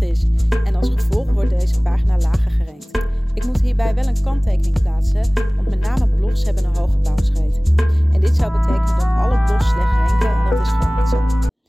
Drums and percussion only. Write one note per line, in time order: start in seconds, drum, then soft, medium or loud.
0.39 cabasa soft
0.52 cross-stick medium
0.52 cabasa medium
1.00 cabasa soft
1.13 kick loud
1.13 cabasa soft
1.61 cabasa soft
1.73 cabasa soft
2.21 cabasa soft
2.34 kick loud
2.34 cabasa medium
2.82 cabasa soft
2.95 cross-stick medium
2.95 cabasa medium
3.42 cabasa soft
3.55 kick loud
3.55 cabasa soft
4.03 cabasa soft
4.16 cabasa soft
4.64 cabasa soft
4.76 kick loud
4.76 cabasa soft
5.24 cabasa soft
5.37 cross-stick medium
5.37 cabasa soft
5.85 cabasa soft
5.97 kick loud
5.97 cabasa soft
6.45 cabasa soft
6.58 cabasa soft
6.75 cabasa soft
7.05 cabasa soft
7.18 kick loud
7.18 cabasa soft
7.36 cabasa soft
7.66 cabasa soft
7.79 cross-stick medium
7.79 cabasa soft
8.27 cabasa soft
8.39 kick loud
8.39 cabasa soft
8.87 cabasa soft
9.00 cabasa soft
9.48 cabasa soft
9.61 kick loud
9.61 cabasa soft
10.09 cabasa soft
10.21 cross-stick medium
10.21 cabasa soft
10.69 cabasa soft
10.82 kick loud
10.82 cabasa soft
11.30 cabasa soft
11.43 cabasa soft